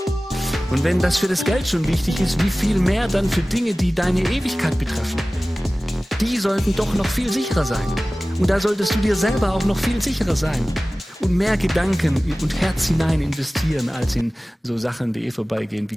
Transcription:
Already playing: digital synth lead G4
0.07 kick, closed hi-hat, ride, shaker
0.30 wobble bass E1, closed hi-hat, open hi-hat, shaker
0.45 closed hi-hat, shaker
0.53 digital synth lead A4, kick, snare, clap, closed hi-hat, open hi-hat, ride, shaker
0.67 wobble bass E2, digital synth lead A4, snare, shaker
0.77 finger snap, closed hi-hat, open hi-hat, shaker
0.91 snare, closed hi-hat, shaker
1.00 digital synth lead G4, kick, closed hi-hat, ride, shaker
1.14 digital synth lead G4, snare, clap
1.23 closed hi-hat, open hi-hat, shaker
1.37 digital synth lead D4, snare, closed hi-hat, shaker
1.46 kick, snare, clap, closed hi-hat, ride, shaker
1.61 kick, snare, open hi-hat, shaker
1.70 closed hi-hat, open hi-hat, shaker
1.84 wobble bass E1, finger snap, snare, closed hi-hat, shaker
1.93 kick, closed hi-hat, ride, shaker
2.07 digital synth lead B3, closed hi-hat
2.16 wobble bass E1, digital synth lead B3, finger snap, closed hi-hat, open hi-hat, shaker
2.31 open hi-hat, shaker
2.40 kick, snare, clap, closed hi-hat, ride, shaker
2.54 wobble bass G1, snare, shaker
2.63 closed hi-hat, open hi-hat, shaker
2.77 closed hi-hat, shaker
2.86 wobble bass E1, kick, closed hi-hat, ride, shaker
3.00 wobble bass E1, snare
3.09 closed hi-hat, open hi-hat, shaker
3.23 wobble bass E1, snare, closed hi-hat, shaker
3.32 kick, snare, clap, closed hi-hat, ride, shaker
3.47 shaker
3.55 closed hi-hat, open hi-hat, shaker
3.70 snare, closed hi-hat, shaker
3.79 kick, closed hi-hat, ride, shaker
4.02 wobble bass E1, closed hi-hat, open hi-hat, shaker
4.17 closed hi-hat, shaker
4.25 kick, snare, clap, closed hi-hat, open hi-hat, ride, shaker
4.40 wobble bass E2, snare, shaker
4.49 finger snap, closed hi-hat, open hi-hat, shaker
4.63 snare, closed hi-hat, shaker
4.71 kick, closed hi-hat, ride, shaker
4.86 wobble bass D2, snare, clap, shaker
4.95 closed hi-hat, open hi-hat, shaker
5.10 snare, closed hi-hat, shaker
5.18 kick, snare, clap, closed hi-hat, ride, shaker
5.32 wobble bass E2, kick, snare, open hi-hat, shaker
5.42 closed hi-hat, open hi-hat, shaker
5.56 wobble bass E1, finger snap, snare, closed hi-hat, shaker
5.65 kick, closed hi-hat, ride, shaker
5.79 closed hi-hat, shaker
5.88 finger snap, closed hi-hat, open hi-hat, shaker
6.03 open hi-hat, shaker
6.11 kick, snare, clap, closed hi-hat, ride, shaker
6.26 snare, shaker
6.35 closed hi-hat, open hi-hat, shaker
6.49 closed hi-hat, shaker
6.58 wobble bass E1, kick, closed hi-hat, crash, ride, shaker
6.72 wobble bass E1, snare
6.81 closed hi-hat, open hi-hat, shaker
6.95 wobble bass E1, snare, closed hi-hat, shaker
7.04 kick, snare, clap, closed hi-hat, ride, shaker
7.20 shaker
7.28 digital synth lead G4, closed hi-hat, open hi-hat, shaker
7.42 snare, closed hi-hat, shaker
7.51 kick, closed hi-hat, ride, shaker
7.74 wobble bass E1, closed hi-hat, open hi-hat, shaker
7.89 closed hi-hat, shaker
7.97 digital synth lead A4, kick, snare, clap, closed hi-hat, open hi-hat, ride, shaker
8.12 wobble bass E2, digital synth lead A4, snare, shaker
8.20 finger snap, closed hi-hat, open hi-hat, shaker
8.35 snare, closed hi-hat, shaker
8.44 kick, closed hi-hat, ride, shaker
8.58 snare, clap
8.67 closed hi-hat, open hi-hat, shaker
8.81 digital synth lead A4, snare, closed hi-hat, shaker
8.90 kick, snare, clap, closed hi-hat, ride, shaker
9.05 kick, snare, open hi-hat, shaker
9.14 digital synth lead G4, closed hi-hat, open hi-hat, shaker
9.28 wobble bass E1, finger snap, snare, closed hi-hat, shaker
9.37 kick, closed hi-hat, ride, shaker
9.52 closed hi-hat
9.60 wobble bass E1, finger snap, closed hi-hat, open hi-hat, shaker
9.75 open hi-hat, shaker
9.83 kick, snare, clap, closed hi-hat, ride, shaker
9.98 wobble bass G1, snare, shaker
10.07 closed hi-hat, open hi-hat, shaker
10.21 closed hi-hat, shaker
10.30 wobble bass E1, kick, closed hi-hat, ride, shaker
10.44 wobble bass E1, snare
10.53 closed hi-hat, open hi-hat, shaker
10.68 wobble bass E1, snare, closed hi-hat, shaker
10.76 kick, snare, clap, closed hi-hat, ride, shaker
10.92 shaker
11.00 closed hi-hat, open hi-hat, shaker
11.14 snare, closed hi-hat, shaker
11.23 kick, closed hi-hat, ride, shaker
11.46 wobble bass E1, closed hi-hat, open hi-hat, shaker
11.61 closed hi-hat, shaker
11.70 kick, snare, clap, closed hi-hat, ride, shaker
11.84 wobble bass E2, snare, shaker
11.93 finger snap, closed hi-hat, open hi-hat, shaker
12.07 snare, closed hi-hat, shaker
12.16 kick, closed hi-hat, ride, shaker
12.30 wobble bass E1, snare, clap
12.39 closed hi-hat, open hi-hat, shaker
12.54 snare, closed hi-hat, shaker
12.62 wobble bass E1, kick, snare, clap, closed hi-hat, ride, shaker
12.77 kick, snare, open hi-hat, shaker
12.86 closed hi-hat, open hi-hat, shaker
13.00 wobble bass E2, finger snap, snare, closed hi-hat, shaker
13.09 kick, closed hi-hat, ride, shaker
13.24 closed hi-hat
13.32 finger snap, closed hi-hat, open hi-hat, shaker
13.47 open hi-hat, shaker
13.56 kick, clap, closed hi-hat, ride, shaker
13.69 snare, shaker
13.79 closed hi-hat, open hi-hat, shaker
13.93 snare, closed hi-hat, shaker
14.02 wobble bass E1, kick, closed hi-hat, ride, shaker
14.17 wobble bass E1, snare

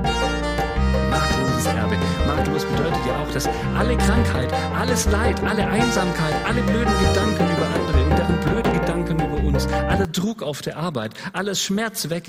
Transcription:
Already playing: upright bass A#1
0.04 grand piano F3 F4 A#4, horn section A#3 D4 F4 A#4, high conga, low agogo
0.21 grand piano D3 D4 D5, cowbell, low agogo
0.40 horn section D4 F4 A#4 D5, high conga
0.58 grand piano F3 F4 A#4, cowbell, high conga, low timbale, low agogo
0.76 upright bass C2, horn section D#4 G4 A#4 D#5, high conga, low agogo
0.94 grand piano D#3 D#4 D#5, cowbell, high conga
1.12 grand piano G3 G4 A#4, horn section D#4 G4 A#4 D#5, high conga, low agogo
1.29 upright bass F2, cowbell, high conga, low timbale, low agogo
1.48 grand piano D#3 D#4 D#5, cowbell, high conga
1.65 horn section D4 A4 D5, cowbell, high conga, low agogo
1.77 horn section D4 D5
1.83 grand piano A3 A4 C5, horn section C4 D#4 A4 C5, high conga
2.01 cowbell, high conga, low timbale, low agogo
2.19 upright bass D#2, grand piano D#3 D#4 D#5, high conga
2.36 horn section G3 A#3 G4, grand piano G3 G4 A#4, cowbell, high conga, low conga, low agogo
2.55 grand piano G3 G4 A#4, high conga
2.73 upright bass A#1, cowbell, high conga, low timbale, low agogo
2.90 horn section F3 A#3 D4 F4, grand piano F3 F4 A#4, high conga, low agogo
3.09 grand piano D3 D4 D5, cowbell, high conga, low agogo
3.26 horn section A#3 D4 F4 A#4, high conga
3.44 grand piano F3 F4 A#4, cowbell, high conga, low timbale, low agogo
3.62 upright bass C2, horn section C4 D#4 G4 C5, high conga, low agogo
3.80 grand piano D#3 D#4 D#5, cowbell, high conga
3.98 grand piano G3 G4 A#4, horn section D4 G4 A#4 D5, high conga, low agogo
4.16 upright bass F2, cowbell, high conga, low timbale, low agogo
4.34 grand piano D#3 D#4 D#5, cowbell, high conga
4.52 horn section C4 D#4 A4 C5, cowbell, high conga, low agogo
4.71 horn section A3 A4, grand piano A3 A4 C5, high conga
4.88 horn section A3 A4, cowbell, high conga, low timbale, low agogo
5.06 upright bass D#2, grand piano D#3 D#4 D#5, horn section G3 A#3 G4, high conga
5.24 grand piano G3 G4 A#4, cowbell, high conga, low conga, low agogo
5.42 grand piano G3 G4 A#4, high conga, low conga
5.60 upright bass A#1, cowbell, high conga, low timbale, low agogo
5.78 grand piano F3 F4 A#4, horn section A#3 D4 F4 A#4, high conga, low agogo
5.96 grand piano D3 D4 D5, cowbell, high conga, low agogo
6.14 horn section D4 F4 A#4 D5, high conga
6.32 grand piano F3 F4 A#4, cowbell, high conga, low timbale, low agogo
6.50 upright bass C2, horn section D#4 G4 A#4 D#5, high conga, low agogo
6.68 grand piano D#3 D#4 D#5, cowbell, high conga
6.86 grand piano G3 G4 A#4, horn section D#4 G4 A#4 D#5, high conga, low agogo
7.03 upright bass F2, cowbell, high conga, low timbale, low agogo
7.21 grand piano D#3 D#4 D#5, cowbell, high conga
7.39 horn section D4 A4 D5, cowbell, high bongo, high conga, low agogo
7.57 grand piano A3 A4 C5, high bongo, high conga
7.75 horn section C4 D#4 A4 C5, cowbell, high bongo, high conga, high timbale, low agogo
7.93 upright bass D#2, grand piano D#3 D#4 D#5, low bongo, high conga
8.11 grand piano G3 G4 A#4, horn section A#3 F4 G4 A#4, cowbell, low bongo, high conga, low conga, low agogo
8.29 grand piano G3 G4 A#4, low bongo, high conga, low conga
8.47 upright bass A#1, cowbell, low bongo, high conga, low timbale, low agogo
8.64 grand piano F3 F4 A#4, low bongo, high conga, low timbale, low agogo
8.82 grand piano F3 A#3 D4, cowbell, high conga, low agogo
9.01 high conga
9.19 cowbell, high conga, low timbale, low agogo
9.36 upright bass C2, high conga, low agogo
9.53 grand piano D#3 A#3 D4 A#4, cowbell, high conga
9.72 grand piano D5, high conga, low agogo
9.90 upright bass F2, grand piano G5, cowbell, high conga, low timbale, low agogo

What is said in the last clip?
Makelloses Erbe. Makellos bedeutet ja auch, dass alle Krankheit, alles Leid, alle Einsamkeit, alle blöden Gedanken über andere und deren blöde Gedanken über uns, aller Druck auf der Arbeit, alles Schmerz weg